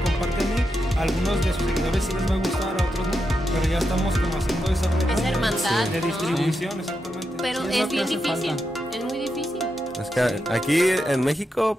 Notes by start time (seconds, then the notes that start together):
Already playing: C4 G#4 A#4 F5
0.06 D#1 D#4 F4 A#4 D#5, kick, closed hi-hat, ride
0.15 cross-stick, ride
0.23 closed hi-hat, ride
0.32 closed hi-hat
0.40 F#4, snare, closed hi-hat, ride
0.49 snare
0.57 F#1 F#3 D#4 A#4 D#5, kick, closed hi-hat, ride
0.65 snare
0.74 F4, closed hi-hat, open hi-hat
0.83 closed hi-hat
0.91 F4, kick, closed hi-hat, ride
1.08 snare, closed hi-hat, ride
1.17 closed hi-hat
1.25 F#4, snare, open hi-hat, ride
1.34 snare, ride
1.42 D#4 A#4 D#5, kick, closed hi-hat, ride
1.51 cross-stick
1.59 F4, snare, closed hi-hat, ride
1.67 snare, closed hi-hat, ride
1.76 D1 F4, snare, closed hi-hat, ride
1.85 snare, ride
1.93 D#1 D#4 A#4 D#5, kick, snare, closed hi-hat, ride
2.02 snare, ride
2.10 F#4, closed hi-hat, ride
2.19 snare, closed hi-hat
2.28 kick, closed hi-hat
2.44 F4, snare, closed hi-hat, ride
2.53 D#4 A#4 D#5, kick, snare, closed hi-hat, zap
2.61 F4, open hi-hat, ride
2.79 D#1 D#4 A#4 C5 D#5, kick, closed hi-hat, ride
2.87 cross-stick, ride
2.95 F#4, closed hi-hat, ride
3.04 closed hi-hat
3.13 snare, closed hi-hat, ride
3.21 snare
3.30 F#1 D#4 F4 A#4 D#5, kick, snare, closed hi-hat, ride
3.39 snare
3.47 F4, closed hi-hat, open hi-hat
3.56 snare, closed hi-hat
3.64 kick, closed hi-hat, ride
3.80 F#4, snare, closed hi-hat, ride
3.90 closed hi-hat
3.98 open hi-hat
4.15 D#4 F4 A#4 D#5, kick, snare, closed hi-hat, ride
4.24 cross-stick, snare, ride
4.32 F4, closed hi-hat, ride
4.41 kick, closed hi-hat, ride
4.49 snare, closed hi-hat, ride
4.66 D#2 F#4, kick, closed hi-hat, ride
4.74 ride
4.83 closed hi-hat, ride
4.92 cross-stick, snare, closed hi-hat
5.00 C#5, closed hi-hat, ride
5.09 D#4 A#4 D#5
5.17 D#1 C5, snare, closed hi-hat, ride
5.26 closed hi-hat
5.34 D#4 F#4 A#4 D#5, cross-stick, open hi-hat, ride
5.43 snare, ride
5.51 C4 F4 C5 F5, closed hi-hat, crash, downlifter
5.69 closed hi-hat
5.77 closed hi-hat
5.86 F4, closed hi-hat
5.94 G#4
6.03 F4 C5 F5, closed hi-hat
6.20 F4, closed hi-hat
6.28 closed hi-hat
6.37 F4, closed hi-hat
6.54 closed hi-hat
6.62 closed hi-hat
6.71 F4, open hi-hat
6.88 F4 C5 F5, closed hi-hat
7.05 F4, closed hi-hat
7.13 closed hi-hat
7.22 F4, closed hi-hat
7.39 F4 C5 F5, closed hi-hat
7.56 F4, closed hi-hat
7.65 closed hi-hat
7.73 closed hi-hat
7.90 F4, closed hi-hat
7.99 F4 C5 F5, closed hi-hat
8.07 F4, open hi-hat
8.24 F4 C5 F5, closed hi-hat
8.41 F4, closed hi-hat
8.50 closed hi-hat
8.58 closed hi-hat
8.75 F4 C5 F5, closed hi-hat
8.92 F4, closed hi-hat
9.01 closed hi-hat
9.10 closed hi-hat
9.27 F4, closed hi-hat
9.35 closed hi-hat
9.44 open hi-hat
9.61 F4 C5 F5, closed hi-hat
9.78 F4, closed hi-hat
9.86 closed hi-hat
9.95 closed hi-hat
10.12 F4 C5 F5, closed hi-hat
10.29 closed hi-hat
10.37 closed hi-hat
10.46 F4 C5 F5, closed hi-hat
10.54 F4 C5 F5
10.63 F4, closed hi-hat
10.71 closed hi-hat
10.80 F4 C5 F5, open hi-hat
10.97 D#4 F4 A#4 D#5, closed hi-hat
11.14 closed hi-hat
11.23 closed hi-hat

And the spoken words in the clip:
comparte a mí, a algunos de sus seguidores sí les va a gustar, a otros no, pero ya estamos como haciendo esa red, Esa ¿no? De- hermandad, de, ¿no? distribución, exactamente. Pero Sí, es bien difícil, falta. es muy difícil. Es que aquí en México,